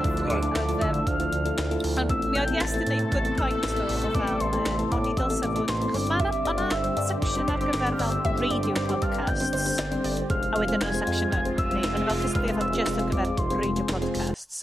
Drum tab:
HH |xxxxxxxxxxxxxxox|xxxxxxxxxxxxxxox|xxxxxxxxxxxxxxox|xxxxxxxxxxxxxxox|
CP |----x-------x---|----x-------x---|----x-------x---|----x-------x---|
SD |----o-------o---|----o-------o---|----o-------o---|----o-------o---|
BD |o-----o-o-------|o-------o-o-----|o-----o-o-------|o-------o-o-----|

HH |xxxxxxxxxxxxxxox|xxxxxxxxxxxxxxox|xxxxxxxxxxxxxxox|
CP |----x-------x---|----x-------x---|----x-------x---|
SD |----o-------o---|----o-------o---|----o-------o---|
BD |o-----o-o-------|o-------o-o-----|o-----o-o-------|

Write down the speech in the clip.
lyflu. Oedd, um, ond mi oedd yes yn neud good point, ddo, o fel, uh, o'n i ddylse fod, achos mae yna section ar gyfer fel radio podcasts, a wedyn o'n section, neu, o'n fel cysylltiaeth oedd just ar gyfer radio podcasts,